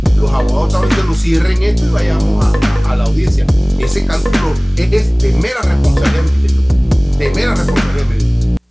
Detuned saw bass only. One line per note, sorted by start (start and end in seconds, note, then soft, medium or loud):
0.06 1.33 G#1 loud
1.34 1.97 A#1 loud
1.98 2.40 G#1 loud
2.41 2.83 G#1 medium
2.84 3.29 G#1 loud
3.29 3.47 G1 loud
3.49 4.76 F#1 medium
4.77 5.40 A#1 loud
5.63 6.53 C#2 medium
6.53 6.78 C2 medium
6.78 6.90 B1 medium
6.91 8.19 F#1 medium
8.20 8.57 A#1 loud